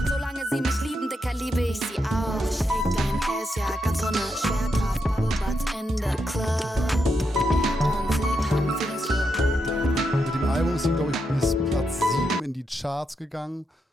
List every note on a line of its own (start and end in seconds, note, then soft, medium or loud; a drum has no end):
0.07 0.27 C#2 loud
0.07 0.18 C#4 medium
0.07 0.67 F#6 loud
0.07 kick loud
0.07 closed hi-hat medium
0.36 muted clean electric guitar stroke soft
0.36 closed hi-hat medium
0.52 0.61 C#3 medium
0.52 0.61 E4 medium
0.65 0.85 C#2 loud
0.65 2.07 E6 medium
0.65 muted clean electric guitar stroke soft
0.65 snare loud
0.65 clap loud
0.65 closed hi-hat medium
0.81 0.90 C#4 medium
0.94 1.05 E4 medium
0.94 closed hi-hat medium
1.23 muted clean electric guitar stroke soft
1.23 kick loud
1.23 closed hi-hat medium
1.52 1.73 E2 medium
1.52 1.64 B3 medium
1.52 kick medium
1.52 closed hi-hat medium
1.69 1.78 G#3 medium
1.81 muted clean electric guitar stroke soft
1.81 snare loud
1.81 clap medium
1.81 closed hi-hat medium
1.98 2.07 C#2 medium
2.11 2.22 F#1 loud
2.11 2.22 A3 medium
2.11 kick medium
2.11 closed hi-hat medium
2.27 2.41 E1 medium
2.27 2.36 A3 medium
2.40 2.60 F#1 loud
2.40 2.51 F#4 medium
2.40 kick loud
2.40 closed hi-hat loud
2.69 3.29 B5 medium
2.69 muted clean electric guitar stroke soft
2.69 closed hi-hat medium
2.85 2.94 F#2 medium
2.85 2.94 E4 medium
2.98 3.18 C#2 loud
2.98 snare loud
2.98 clap medium
2.98 closed hi-hat medium
3.14 3.23 C#4 medium
3.27 3.38 E4 medium
3.27 4.04 C#6 medium
3.27 closed hi-hat medium
3.56 muted clean electric guitar stroke soft
3.56 kick loud
3.56 closed hi-hat medium
3.85 4.16 E2 medium
3.85 3.97 B3 medium
3.85 kick medium
3.85 closed hi-hat medium
4.02 4.10 A3 medium
4.02 4.45 E6 loud
4.14 4.35 F#1 medium
4.14 muted clean electric guitar stroke soft
4.14 snare loud
4.14 clap medium
4.14 closed hi-hat medium
4.44 4.64 G#1 medium
4.44 4.55 B3 medium
4.44 4.72 C#6 medium
4.44 closed hi-hat medium
4.60 4.69 B3 medium
4.73 4.93 A1 loud
4.73 4.84 A3 medium
4.73 6.44 C#6 medium
4.73 kick loud
4.73 closed hi-hat medium
5.02 muted clean electric guitar stroke soft
5.02 closed hi-hat medium
5.18 5.32 A2 loud
5.18 5.27 C#4 medium
5.31 5.51 A1 medium
5.31 muted clean electric guitar stroke soft
5.31 snare loud
5.31 clap medium
5.31 closed hi-hat medium
5.47 5.56 B3 medium
5.60 5.71 C#4 medium
5.60 closed hi-hat medium
5.89 muted clean electric guitar stroke soft
5.89 kick loud
5.89 closed hi-hat medium
6.05 6.14 C#2 medium
6.18 6.30 B1 medium
6.18 6.30 B3 medium
6.18 kick medium
6.18 closed hi-hat medium
6.34 6.43 A1 medium
6.34 6.43 A3 medium
6.47 6.59 E2 medium
6.47 muted clean electric guitar stroke soft
6.47 closed hi-hat medium
6.47 high tom soft
6.64 mid tom medium
6.76 6.88 B1 medium
6.76 6.88 B3 medium
6.76 closed hi-hat medium
6.76 mid tom medium
6.92 7.02 C#2 medium
6.92 7.02 B3 medium
6.92 floor tom medium
7.05 7.26 D2 loud
7.05 9.36 D3 medium
7.05 9.36 A3 medium
7.05 9.36 C#4 medium
7.05 7.17 D4 medium
7.05 7.19 E4 medium
7.05 9.36 F#4 medium
7.05 7.20 F#4 medium
7.05 7.20 A4 medium
7.05 7.20 C#5 loud
7.05 kick loud
7.05 closed hi-hat loud
7.05 crash loud
7.34 7.86 E4 medium
7.34 7.86 F#4 medium
7.34 7.86 A4 medium
7.34 7.86 C#5 medium
7.34 7.90 B5 loud
7.34 muted clean electric guitar stroke soft
7.34 closed hi-hat medium
7.51 7.60 D2 medium
7.51 7.60 B3 medium
7.64 7.70 D3 medium
7.64 7.75 C#4 medium
7.64 snare loud
7.64 clap loud
7.64 closed hi-hat medium
7.80 7.89 D3 loud
7.93 muted clean electric guitar stroke medium
7.93 closed hi-hat medium
8.09 8.18 D2 loud
8.09 8.18 A3 medium
8.22 8.34 B3 medium
8.22 8.70 C#6 loud
8.22 kick loud
8.22 closed hi-hat medium
8.38 8.47 D2 medium
8.38 muted clean electric guitar stroke soft
8.51 8.72 D3 loud
8.51 8.90 E4 medium
8.51 8.90 F#4 medium
8.51 8.90 A4 medium
8.51 8.90 C#5 medium
8.51 kick medium
8.51 closed hi-hat medium
8.68 8.77 C#4 medium
8.68 9.11 E6 loud
8.80 snare loud
8.80 clap medium
8.80 closed hi-hat medium
9.10 9.30 B1 loud
9.10 9.21 D4 medium
9.10 9.38 F#6 loud
9.10 closed hi-hat medium
9.38 9.59 C#2 loud
9.38 11.40 C#3 medium
9.38 11.40 G#3 medium
9.38 11.40 B3 medium
9.38 9.50 C#4 medium
9.38 11.40 E4 medium
9.38 9.53 E4 medium
9.38 9.53 G#4 medium
9.38 9.53 B4 medium
9.38 9.53 C#5 medium
9.38 9.93 F#6 loud
9.38 kick loud
9.38 closed hi-hat loud
9.67 10.19 E4 medium
9.67 10.19 G#4 medium
9.67 10.19 B4 medium
9.67 10.19 E5 medium
9.67 muted clean electric guitar stroke soft
9.67 closed hi-hat medium
9.84 9.93 C#2 loud
9.84 9.93 B3 medium
9.97 10.04 C#3 medium
9.97 10.08 C#4 medium
9.97 11.39 E6 medium
9.97 snare loud
9.97 clap loud
9.97 closed hi-hat medium
10.13 10.22 C#3 loud
10.26 muted clean electric guitar stroke medium
10.26 closed hi-hat medium
10.42 10.63 C#2 medium
10.42 10.51 G#3 medium
10.55 10.67 B3 medium
10.55 kick loud
10.55 closed hi-hat medium
10.71 muted clean electric guitar stroke soft
10.84 11.05 E2 medium
10.84 11.23 E4 medium
10.84 11.23 G#4 medium
10.84 11.23 B4 medium
10.84 11.23 C#5 medium
10.84 kick medium
10.84 closed hi-hat medium
11.01 11.10 C#4 medium
11.13 11.68 A5 medium
11.13 snare loud
11.13 clap medium
11.13 closed hi-hat medium
11.30 11.39 C#2 medium
11.42 11.54 F#1 loud
11.42 12.40 F#3 medium
11.42 12.40 A3 medium
11.42 12.40 C#4 medium
11.42 11.90 E4 loud
11.42 11.54 E4 medium
11.42 12.40 E4 medium
11.42 11.90 G#4 loud
11.42 11.91 A4 loud
11.42 11.91 C#5 loud
11.42 kick medium
11.42 closed hi-hat medium
11.59 11.73 E1 medium
11.72 11.92 F#1 loud
11.72 11.83 F#4 medium
11.72 kick loud
11.72 closed hi-hat loud
12.01 12.40 E4 medium
12.01 12.40 G#4 medium
12.01 12.40 A4 medium
12.01 12.40 C#5 medium
12.01 12.40 B5 loud
12.01 muted clean electric guitar stroke medium
12.01 closed hi-hat medium
12.17 12.26 F#1 loud
12.17 12.26 B3 medium
12.30 12.37 F#2 medium
12.30 12.40 C#4 medium
12.30 snare loud
12.30 clap loud
12.30 closed hi-hat medium